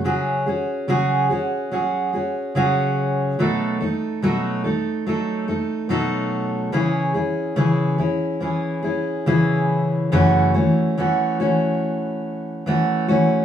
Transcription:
\new Staff \with { instrumentName = "Steel-string acoustic guitar" } { \time 4/4 \key fis \minor \tempo 4 = 72 <cis fis cis' fis' gis'>8 <cis' fis' gis'>8 <cis fis cis' fis' gis'>8 <cis' fis' gis'>8 <fis cis' fis' gis'>8 <cis' fis' gis'>8 <cis fis cis' fis' gis'>4 | <b, fis a dis' a'>8 <a dis' a'>8 <b, fis a dis' a'>8 <a dis' a'>8 <fis a dis' a'>8 <a dis' a'>8 <b, fis a dis' a'>4 | <cis e cis' e' gis'>8 <cis' e' gis'>8 <cis e cis' e' gis'>8 <cis' e' gis'>8 <e cis' e' gis'>8 <cis' e' gis'>8 <cis e cis' e' gis'>4 | <fis, cis e a cis' fis'>8 <e a cis' fis'>8 <e a cis' fis'>8 <e a cis' fis'>4. <e a cis' fis'>8 <e a cis' fis'>8 | }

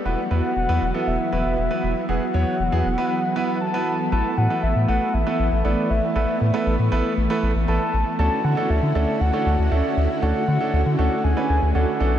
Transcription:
<<
  \new Staff \with { instrumentName = "Soft synth lead" } { \time 4/4 \key a \major \tempo 4 = 118 fis''2 e''4 e''4 | fis''2. a''4 | a''8 fis''8 e''8 fis''8 e''4 d''8 e''8~ | e''2 r4 a''4 |
a''8 fis''8 e''4 fis''4 e''4 | fis''4. fis''8 gis''4 fis''8. r16 | }
  \new Staff \with { instrumentName = "Grand piano" } { \time 4/4 \key a \major <b e' fis' b'>16 r16 <b e' fis' b'>8 r16 <b e' fis' b'>16 r16 <b e' fis' a'>8 r16 <b e' fis' b'>8 r16 <b e' fis' b'>8 r16 | <b e' fis' gis'>16 r16 <b e' fis' cis''>8 r16 <b e' fis' gis'>16 r16 <b e' fis' b'>8 r16 <b e' fis' b'>8 r16 <b e' fis' b'>8 r16 | <a b e' a' b'>8 r16 <a b e' a' b'>8 r16 <a b e' a' b'>8 r16 <a b e' a' b'>8 r16 <a b e' a' b'>8 r8 | <a b e' a' b'>8 r16 <a b e' a' b'>8 r16 <a b e' a' b'>8 r16 <a b e' a' b'>8 r16 <a b e' a' b'>8 r8 |
<a cis' d' fis' a'>8 r16 <a cis' d' fis' a'>8 r16 <a cis' d' fis' a'>8 r16 <a cis' d' fis' a'>8 r16 <a cis' d' fis' a'>8 r8 | <a cis' d' fis' a'>8 r16 <a cis' d' fis' a'>8 r16 <a cis' d' fis' a'>8 r16 <a cis' d' fis' b'>8 r16 <a cis' d' fis' a'>8 <a b d' fis' a'>8 | }
  \new Staff \with { instrumentName = "String machine" } { \time 4/4 \key a \major << { <e fis b>1~ | <e fis b>1 | <e a b>1~ | <e a b>1 |
<cis' e' fis'>1~ | <cis' e' fis'>2.~ <cis' e' fis'>8 b8 | } \\ { r1 | r1 | r1 | r1 |
<d a>1~ | <d a>1 | } >> }
  \new Staff \with { instrumentName = "Analog synth bass" } { \clef bass \time 4/4 \key a \major e,,16 r16 e,16 r16 e,,16 e,16 e,,16 r16 e,,16 r16 e,,16 e,,16 e,,16 r16 e,,16 r16 | e,,16 r16 e,16 r16 e,,16 e,16 e,,16 r2 r16 | a,,16 r16 a,16 r16 a,,16 a,16 a,,16 r16 a,,16 r16 a,,16 a,,16 a,,16 r16 a,,16 r16 | a,,16 r16 a,16 r16 a,,16 a,16 a,,16 r16 a,,16 r16 a,,16 a,,16 a,,16 r16 a,,16 r16 |
d,16 r16 d16 r16 d,16 d16 d,16 r16 d,16 r16 d,16 d,16 d,16 r16 d,16 r16 | d,16 r16 d16 r16 d,16 d16 d,16 r16 d,16 r16 d,16 d,16 d,16 r16 b,,8 | }
>>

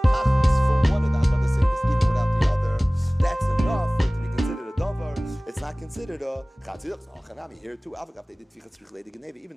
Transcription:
<<
  \new Staff \with { instrumentName = "Melodica" } { \time 4/4 \key c \dorian \tempo 4 = 76 c''4 bes'8 bes'8 c''4. r8 | c''4 bes'8 a'8 g'4. r8 | bes'4 a'4 g'4. r8 | }
  \new Staff \with { instrumentName = "Clean electric guitar" } { \time 4/4 \key c \dorian r1 | r8 <bes d' g'>8 r8 <bes d' g'>8 r8 <bes d' g'>8 r8 <bes d' g'>8 | r8 <ees' g' c''>8 r8 <ees' g' c''>8 r8 <ees' g' c''>8 r8 <ees' g' c''>8 | }
  \new Staff \with { instrumentName = "Fingered electric bass" } { \clef bass \time 4/4 \key c \dorian r16 c,16 c,8 d,8 c,8 r16 bes,,16 a,,8 g,,8 f,,8 | r16 g,,16 a,,4 r8 bes,,8 a,,16 r16 bes,,8 bes,,16 r16 | r16 c,16 c,8 d,8 c,8 r16 bes,,16 a,,8 g,,8 bes,,8 | }
  \new DrumStaff \with { instrumentName = "Drums" } \drummode { \time 4/4 bd8 <hh bd>8 <bd ss>8 <hh bd>8 bd8 <hh bd>8 <bd ss>8 <hh bd>8 | bd8 <hh bd>8 <bd ss>8 <hh bd ss>8 bd8 <hh bd>8 <bd ss>8 <hh bd>8 | bd8 <hh bd>8 <bd ss>8 <hh bd>8 bd8 <hh bd>8 <bd ss>8 <hho bd>8 | }
>>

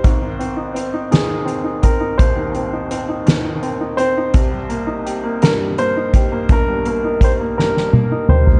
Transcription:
<<
  \new Staff \with { instrumentName = "Grand piano" } { \time 6/8 \key c \minor \tempo 4. = 56 c''4. aes'4 bes'8 | c''4. r4 c''8~ | c''4. bes'8 c''4 | bes'8 bes'8 c''8 bes'4 c''8 | }
  \new Staff \with { instrumentName = "Upright piano" } { \time 6/8 \key c \minor <aes,, aes,>16 ees16 c'16 ees'16 c'16 ees'16 <ees, ees>16 ees16 c'16 ees'16 c'16 ees'16 | <ees,, ees,>16 ees16 c'16 ees'16 c'16 ees'16 <ees, ees>16 ees16 c'16 ees'16 c'16 ees'16 | <c, c>16 g16 bes16 ees'16 g'16 bes16 <g, g>16 g16 bes16 ees'16 g'16 bes16 | <g,, g,>16 g16 bes16 ees'16 g'16 bes16 <g, g>16 g16 bes16 ees'16 g'16 bes16 | }
  \new DrumStaff \with { instrumentName = "Drums" } \drummode { \time 6/8 <hh bd>8 hh8 hh8 <hh sn>8 hh8 <hh bd>8 | <hh bd>8 hh8 hh8 <hh sn>8 hh8 hh8 | <hh bd>8 hh8 hh8 <hh sn>8 hh8 <hh bd>8 | <hh bd>8 hh8 <hh bd>8 sn16 sn16 tommh8 toml16 tomfh16 | }
>>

